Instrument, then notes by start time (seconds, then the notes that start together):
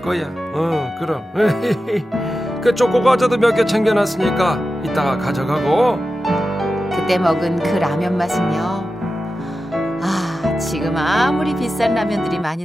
grand piano
Already playing: D#5
0.04 F#2
0.36 C#5
0.72 F#5
1.40 A2 E4 G4 C#5 E5
2.12 D1 D2 E4 A4 E5
2.46 D3 D4 D5
2.81 F#3 F#4 A4 F#5
3.21 D3
3.51 E4 E5
3.56 A3
3.86 E4 E5
3.90 D3
4.20 D1 F#4 A4 B4 F#5
4.24 D2
4.58 D3
4.87 D4 A4 D5
4.93 F#3
5.27 D3
5.56 D4 A4 D5
5.61 A3
5.95 D3
6.25 A4 D5 A5
6.29 G1 G2
6.60 A#3 G4 G5
6.91 F#4 F#5
6.97 D3
7.26 A#3 E4 E5
7.60 G2 D4 A#4 D5
7.98 A#3
8.30 A1 A2 F#4 A4 D5 F#5
8.67 A2
9.01 A1 A2
9.39 C#3
9.72 E3 E4 C#5 E5
10.08 C#4
10.43 D1 D2 E4 A4 E5
10.79 D3 D4 D5
11.14 F#3 F#4 A4 F#5
11.49 D3
11.83 A3 E4 E5
12.17 D3 F#4 F#5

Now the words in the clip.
거야. 어, 그럼. 그 초코 과자도 몇개 챙겨놨으니까 이따가 가져가고. 그때 먹은 그 라면 맛은요. 아, 지금 아무리 비싼 라면들이 많이